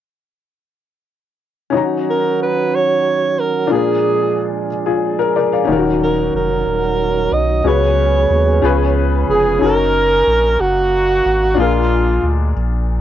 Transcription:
1.70 tonewheel organ D#3 F#3 C#4 F#4, upright piano C#4 D#4
1.75 upright piano F#4 A#5
2.10 alto saxophone A#4
2.43 alto saxophone B4
2.75 alto saxophone C#5
3.40 alto saxophone A#4
3.67 upright piano A#2 D4 F4, tonewheel organ F3 G#3 D4 G#4
3.72 alto saxophone G#4, upright piano G#4 A#4
4.86 upright piano F4 G#4
5.19 upright piano A#4
5.36 upright piano A#4 D5
5.53 upright piano D5 F5
5.65 sub bass D#1, tonewheel organ D#3 F#3 C#4 F#4, upright piano D#3 C#4 D#4
5.69 upright piano F4 A#4
5.76 upright piano F#4
6.03 alto saxophone A#4
6.34 sub bass F1, alto saxophone A#4
6.66 sub bass D#1
7.32 sub bass B1, alto saxophone D#5
7.64 sub bass C#2, upright piano C#3 C#4 F#4 G#4 B4, tonewheel organ G#3 B3 G#4, alto saxophone C#5
8.30 sub bass D#2
8.62 sub bass C#2, upright piano C#3 C#4 F4 G#4 B4, tonewheel organ F3
9.28 sub bass F1, alto saxophone G#4, horn section G#4
9.59 sub bass F#1, upright piano C#4 D#4, alto saxophone A#4
9.63 horn section C#4 D#4 A#4, upright piano F#4 A#4
10.27 sub bass A#1
10.60 sub bass F#1, horn section A#3 D#4 F#4, alto saxophone F#4
11.25 sub bass G#1
11.54 sub bass A#1, upright piano A#2 D4 F4
11.59 horn section G#3 D4 F4, alto saxophone F4, upright piano G#4 A#4
12.23 sub bass D2
12.56 sub bass A#1

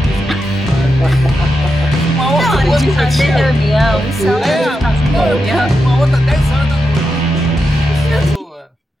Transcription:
0.04 picked electric bass G1, distorted electric guitar G2, kick, crash
0.41 crash
0.66 picked electric bass C2, distorted electric guitar C3, snare, crash
1.04 crash
1.28 picked electric bass D1, distorted electric guitar D2, kick, crash
1.67 crash
1.91 picked electric bass E1, distorted electric guitar E2, snare, crash
2.29 crash
2.54 picked electric bass D1, distorted electric guitar D2, kick, crash
2.93 crash
3.17 snare, crash
3.55 crash
3.80 picked electric bass G1, distorted electric guitar G2, kick, crash
4.18 crash
4.43 snare, crash
4.80 picked electric bass D1, distorted electric guitar D2, kick, crash
5.06 picked electric bass G1, distorted electric guitar G2, kick, crash
5.44 crash
5.69 picked electric bass C2, distorted electric guitar C3, snare, crash
6.06 crash
6.31 picked electric bass D1, distorted electric guitar D2, kick, crash
6.69 crash
6.94 picked electric bass E1, distorted electric guitar E2, snare, crash
7.35 snare
7.45 floor tom
7.57 picked electric bass D1, distorted electric guitar D2, kick, crash
7.95 crash
8.20 snare, crash

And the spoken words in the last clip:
Isso é uma, uma outra, hora de fazer motivo. reunião, isso é é, de fazer não, reunião. Uma outra dez horas da noite. E o pessoal do.